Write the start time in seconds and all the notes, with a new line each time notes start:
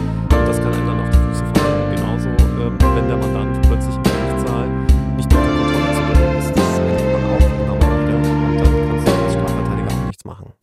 Already playing: A1 C4 D#4 F4 A4 D#5
0.30 A#1 A#2 A#3 D4 F4 A4 D5, kick, closed hi-hat
0.73 closed hi-hat
1.13 kick, closed hi-hat
1.55 G1 A#3 D4 F4 A4 C5, snare, closed hi-hat
1.64 D5
1.97 A#1, closed hi-hat
2.38 B1, kick, closed hi-hat
2.80 C2 C3 A#3 C4 F4 G4 C5, kick, closed hi-hat
3.22 closed hi-hat
3.63 kick, closed hi-hat
4.05 C2 C3 A#3 C4 D#4 G4 C5, snare, closed hi-hat
4.14 E4
4.47 C2, closed hi-hat
4.89 C#2, kick, closed hi-hat
5.30 D2 D3 A3 C4 D4 F4 A4 D5, kick, closed hi-hat
5.34 F4 C5
5.74 closed hi-hat
6.14 C5, kick, closed hi-hat
6.55 F2 G3 D#4 F4 G4 A4 C5, snare, closed hi-hat
6.62 A3
6.97 C2, closed hi-hat
7.40 C#2, kick, closed hi-hat
7.81 D2 D3 A#3 D4 F4 A#4 C#5 A5, kick, closed hi-hat
7.85 F4
7.90 D5
8.24 snare, closed hi-hat
8.64 kick, closed hi-hat
9.05 A#1 A#2 A#3 C#4 F4 G4 C#5, snare, closed hi-hat
9.48 A#1, closed hi-hat
9.88 B1, closed hi-hat